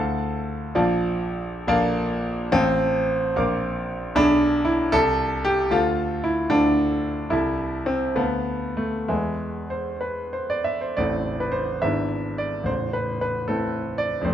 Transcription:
Already playing: D2 E4 A4 F5 A5
0.75 A#1 F3 D5 F5 A5
1.67 A#1 A#3 D5 F5 A5
2.52 A1 C4 C5 F5 A5
3.36 A#1 A#4 F5 D6
4.15 B1 D4 G#4 E5 B5
4.65 E4
4.92 C2 A4 E5 A5
5.45 G4
5.70 D2 F4 A4 F5 A5
6.24 E4
6.50 D2 D4 A4 F5 A5
7.30 C2 E4 A4 E5 A5
7.86 C4
8.15 D2 B3 B4 F5 A5
8.77 A3
9.08 E2 G#3 B4 E5 G#5
9.70 C5
10.01 B4
10.33 C5
10.50 D5
10.64 E5
10.81 C5
10.97 A0 A1 C4 E4 A4 D5
11.40 B4
11.52 C5
11.82 G#1 G#2 B3 D4 E4 E5
12.38 D5
12.63 A0 A1 C5
12.93 B4
13.21 B4
13.48 A3 C4 E4 A4
13.98 D5
14.21 F1 F2 A3 C4 C5
14.26 A4

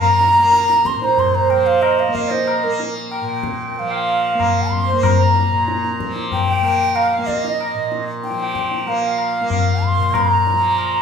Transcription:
Already playing: A#2 F3 A#3 A5
0.02 A#5
0.21 tabla te
0.38 A#3
0.53 tabla te
0.70 tabla te
0.85 C6, tabla ke
0.95 A#2
1.02 C5 A#5, tabla te
1.18 C6, tabla tin, tabla ge
1.35 C5 A#5
1.50 F3 G5, tabla na
1.66 F5
1.82 D#5, tabla na
1.98 D#5 F5
2.08 A#3
2.13 D#5 F5, tabla ke
2.29 C5 D#5, tabla te
2.47 tabla na
2.63 A#3 A#4
2.79 A#4, tabla te
3.11 G5, tabla na
3.21 A#2
3.27 G5
3.43 tabla ke
3.70 G5
3.75 F5 G5, tabla tin
3.79 F3
3.89 F5
4.08 tabla na
4.35 A#3
4.40 tabla na, tabla ge
4.71 C6, tabla ge
4.87 C5
4.93 A#3
5.03 A#5 C6, tabla na, tabla ge
5.20 A#5
5.36 tabla te
5.50 A#2
5.68 tabla te
5.84 tabla te
6.00 tabla ke
6.04 F3
6.16 tabla te
6.32 G5, tabla tin, tabla ge
6.50 G5
6.62 A#3, tabla na
6.96 F5, tabla na
7.12 F5
7.18 A#3
7.27 D#5, tabla ke
7.44 D#5, tabla te
7.61 tabla na
7.74 A#2
7.92 tabla te
8.23 G5, tabla te
8.30 F3
8.40 G5, tabla te
8.55 tabla ke
8.71 tabla te
8.87 A#3 F5, tabla tin
9.04 F5
9.18 tabla na
9.41 A#3
9.50 tabla na, tabla ge
9.82 C6, tabla ge
9.97 A#2
10.14 A#5, tabla na, tabla ge
10.25 C6
10.32 A#5
10.47 tabla te
10.54 F3
10.78 tabla na

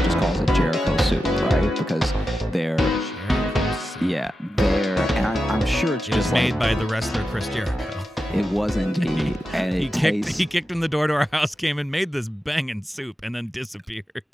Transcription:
Already playing: G#3 C#4 D#4 E4 B4
0.09 E2
0.22 G#1, open hi-hat, cowbell
0.35 G1, closed hi-hat
0.48 F#1 G#3 C#4 E4 F#4 B4, kick, closed hi-hat, cowbell
0.73 G#3 C#4 E4 F#4 C#5, closed hi-hat
0.86 F#1, closed hi-hat
0.99 E1, kick, snare, clap, closed hi-hat, cowbell
1.12 closed hi-hat
1.25 F#1 G#3 C#4 E4 F#4 B4, closed hi-hat
1.38 closed hi-hat
1.51 E1, kick, closed hi-hat, cowbell
1.63 closed hi-hat
1.76 closed hi-hat
1.89 closed hi-hat
2.02 kick, snare, clap, closed hi-hat, cowbell
2.15 G#1
2.27 A#1, open hi-hat, cowbell
2.40 A1, closed hi-hat
2.78 G#1 G#3 B3 D#4 F#4 B4, kick, snare, crash
3.29 G#1 G#3 B3 D#4 F#4, kick, snare
3.55 G#1 G#3 B3 D#4 F#4, kick, snare, crash
4.58 C#2 B3 D#4 E4 C#5, kick, closed hi-hat, crash, cowbell
4.84 closed hi-hat
4.96 C#2 B3 D#4 E4 C#5, closed hi-hat
5.09 B1, kick, snare, clap, closed hi-hat, cowbell
5.23 closed hi-hat
5.34 C#2 B3 D#4 E4 C#5, closed hi-hat
5.49 closed hi-hat
5.61 B1, kick, closed hi-hat, cowbell
5.73 B3 D#4 E4 C#5, closed hi-hat
5.87 closed hi-hat
6.00 closed hi-hat
6.12 B3 D#4 E4 B4, kick, snare, clap, closed hi-hat, cowbell
6.25 E2
6.38 D#2, open hi-hat
6.51 D2, closed hi-hat
6.63 C#2 B3 D#4 E4 C#5, kick, closed hi-hat, cowbell
6.89 closed hi-hat
7.01 C#2 B3 D#4 E4 C#5, closed hi-hat
7.14 B1, kick, snare, clap, closed hi-hat, cowbell
7.28 closed hi-hat
7.40 C#2 B3 D#4 E4 C#5, closed hi-hat
7.53 closed hi-hat
7.66 B1, kick, closed hi-hat, cowbell
7.78 B3 D#4 E4 C#5, closed hi-hat
7.92 closed hi-hat
8.05 closed hi-hat
8.17 B3 D#4 E4 C#5, kick, snare, clap, closed hi-hat, cowbell
8.30 E2
8.43 G#1, open hi-hat
8.56 G1, closed hi-hat
8.68 F#1 G#3 E4 F#4 B4, kick, closed hi-hat, cowbell
8.94 closed hi-hat
9.07 F#1 G#3 E4 F#4 B4, closed hi-hat
9.20 E1, kick, snare, clap, closed hi-hat, cowbell
9.33 closed hi-hat
9.45 F#1 G#3 E4 F#4 B4, closed hi-hat
9.59 closed hi-hat
9.71 E1, kick, closed hi-hat, cowbell
9.83 G#3 E4 F#4 B4, closed hi-hat
9.97 closed hi-hat
10.10 closed hi-hat
10.22 G#3 E4 F#4 G#4, kick, snare, clap, closed hi-hat, cowbell
10.35 G#1
10.48 G#1, open hi-hat
10.61 G1, closed hi-hat
10.74 F#1 G#3 E4 F#4 B4, kick, closed hi-hat, cowbell
10.86 closed hi-hat
10.99 closed hi-hat, cowbell
11.12 F#1 G#3 E4 F#4 B4, closed hi-hat
11.24 E1, kick, snare, clap, closed hi-hat, cowbell
11.38 closed hi-hat
11.50 F#1 G#3 E4 F#4 B4, closed hi-hat
11.63 closed hi-hat
11.76 E1, kick, closed hi-hat, cowbell
11.89 G#3 E4 F#4 C#5
12.02 closed hi-hat
12.15 closed hi-hat
12.27 G#3 E4 F#4 B4, kick, snare, clap, closed hi-hat, cowbell
12.41 G#1, closed hi-hat
12.53 G#1, open hi-hat, cowbell
12.66 G1, closed hi-hat

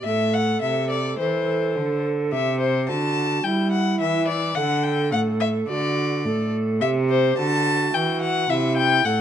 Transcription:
0.05 A2 A4 E5
0.34 F#5
0.62 C3 E5
0.90 D5
1.19 E3 A4 C5
1.76 D3
2.32 C3 G4 E5
2.60 C5
2.88 D3 F#4 A5
3.44 G3 E4 G5
3.72 F#5
4.00 E3 E5
4.28 D5
4.55 D3 A4 F#5
4.83 G5
5.12 A2 F#5
5.40 E5
5.69 D3 F#4 D5
6.25 A2 A4
6.81 C3 G4 E5
7.09 C5
7.38 D3 F#4 A5
7.94 E3 G5
8.21 F#5
8.50 C3 E4 E5
8.77 G5
9.05 A2 A4 F#5

